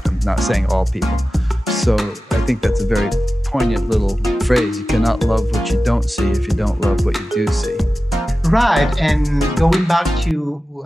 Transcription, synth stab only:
\new Staff \with { instrumentName = "Synth stab" } { \time 4/4 \key bes \minor \tempo 4 = 93 r8 <f aes bes des' f'>8 r8 <f aes bes des' f'>8 r8 <f aes bes des' f'>8 r8 <f aes bes des' f'>8 | r8 <f bes c' ees' f'>8 r8 <f bes c' ees' f'>8 r8 <f bes c' ees' f'>8 r8 <f bes c' ees' aes'>8 | r8 <f aes bes des' f'>8 r8 <f aes bes des' f'>8 r8 <f aes bes des' f'>8 r8 <f aes bes des' f'>8 | r8 <f bes c' ees' f'>8 r8 <f bes c' ees' f'>8 r8 <f bes c' ees' aes'>8 r8 <f bes c' ees' f'>8 | }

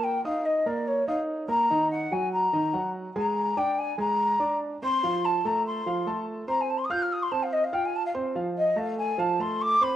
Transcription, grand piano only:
\new Staff \with { instrumentName = "Grand piano" } { \time 4/4 \key f \mixolydian \tempo 4 = 144 <bes bes' bes''>8 <ees' ees'' ees'''>4 <bes bes' bes''>4 <ees' ees'' ees'''>4 <bes bes' bes''>8 | <ees ees' ees''>4 <ges ges' ges''>4 <ees ees' ees''>8 <ges ges' ges''>4 <aes aes' aes''>8~ | <aes aes' aes''>8 <d' d'' d'''>4 <aes aes' aes''>4 <d' d'' d'''>4 <c' c'' c'''>8 | <f f' f''>4 <a a' a''>4 <f f' f''>8 <a a' a''>4 <c' c'' c'''>8~ |
<c' c'' c'''>8 <f' f'' f'''>4 <c' c'' c'''>4 <f' f'' f'''>4 <c' c'' c'''>8 | <f f' f''>4 <a a' a''>4 <f f' f''>8 <a a' a''>4 <c' c'' c'''>8 | }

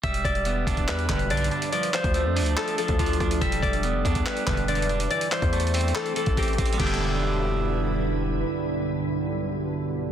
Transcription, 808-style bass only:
\new Staff \with { instrumentName = "808-style bass" } { \clef bass \time 4/4 \key e \phrygian \tempo 4 = 142 e,,8 e,,4 e,,8 e,8 e,,8 b,,8 r8 | r8. d,8 f,16. d,16. r8. d,8. d,8 | e,,8 e,,8. f,,16 e,8 r8 e,,4. | r8. e,4~ e,16 r8. a,,8. a,,8 |
e,,1 | r1 | }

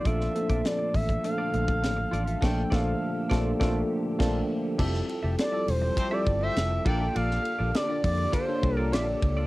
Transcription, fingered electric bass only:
\new Staff \with { instrumentName = "Fingered electric bass" } { \clef bass \time 4/4 \key bes \lydian \tempo 4 = 101 bes,,8 r16 bes,,16 r8 a,,8 r8 bes,,8 a,,8 a,,8 | bes,,8 bes,,8 r8 bes,,8 bes,,8 r8 bes,,8 r8 | f,,8 r16 f,,16 r8 e,,8 r8 g,,8 f,,8 bes,,8 | bes,,8 r16 bes,,16 r8 f,8 r8 c,8 bes,,8 des,8 | }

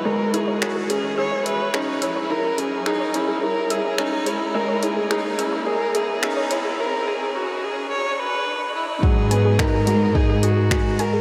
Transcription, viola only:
\new Staff \with { instrumentName = "Viola" } { \time 4/4 \key cis \dorian \tempo 4 = 107 ais'8 gis'8 fis'8 gis'8 cis''8 b'8 dis'8 e'8 | ais'8 gis'8 dis'8 e'8 ais'8 gis'8 dis'8 e'8 | ais'8 gis'8 dis'8 e'8 ais'8 gis'8 dis'8 e'8 | ais'8 gis'8 fis'8 gis'8 cis''16. cis''32 b'4 e'8 |
gis'4 ais'4 gis'8 fis'4 ais'8 | }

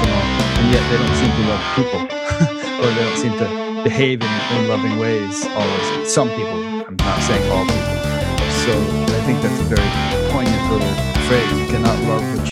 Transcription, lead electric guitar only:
\new Staff \with { instrumentName = "Lead electric guitar" } { \time 4/4 \key d \mixolydian \tempo 4 = 173 <d' d''>8 <c' c''>8 <e' e''>8 <fis' fis''>2 r8 | r4 <b b'>8 <c' c''>8 <d' d''>4. <c' c''>8 | <a a'>2.~ <a a'>8 r8 | r4 <b b'>8 <c' c''>8 <d' d''>4. <c' c''>8 |
<a a'>2.~ <a a'>8 r8 | r4 <b b'>8 <c' c''>8 <d' d''>4. <c' c''>8 | <a a'>2.~ <a a'>8 r8 | r4 <b b'>8 <c' c''>4. <e' e''>8 <e' e''>8 |
<fis' fis''>2. r4 | }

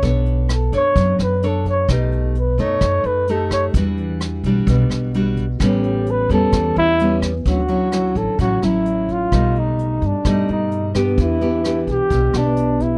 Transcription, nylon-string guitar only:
\new Staff \with { instrumentName = "Nylon-string guitar" } { \time 4/4 \key d \major \tempo 4 = 129 << { <d' a' cis''>4 r8 <d' a' cis''>4. <d' a' cis''>4 | <a dis' g'>4 r8 <a dis'>4. <a dis' g'>4 | <g d' fis'>4. <g d' fis'>4. <g d' fis'>8 r8 | <g b cis'>4. <g b cis'>4. <g b cis'>8 r8 |
<fis cis' e'>8 <fis cis' e'>8 <fis cis' e'>4 <fis cis' e'>8 <fis cis' e'>4. | <g a dis'>2 <g a dis'>4. <b d' g'>8~ | <b d' g'>8 <b d' g'>8 <b d' g'>4. <b d' g'>4. | } \\ { b2 fis2 | b,2 r2 | e2 b,2 | a,2 e2 |
d2 a,2 | b,2 b,2 | e2 b,2 | } >> }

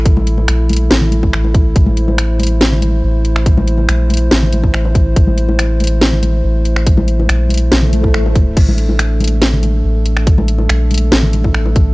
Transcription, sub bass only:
\new Staff \with { instrumentName = "Sub bass" } { \clef bass \time 4/4 \key a \phrygian \tempo 4 = 141 a,,4 bes,,4 a,,4 a,,4 | a,,2. a,,4~ | a,,4 bes,,4 a,,2 | r2. a,,4~ |
a,,4 bes,,4 bes,,4 a,,4 | a,,2. a,,4~ | a,,4 bes,,4 a,,2 | }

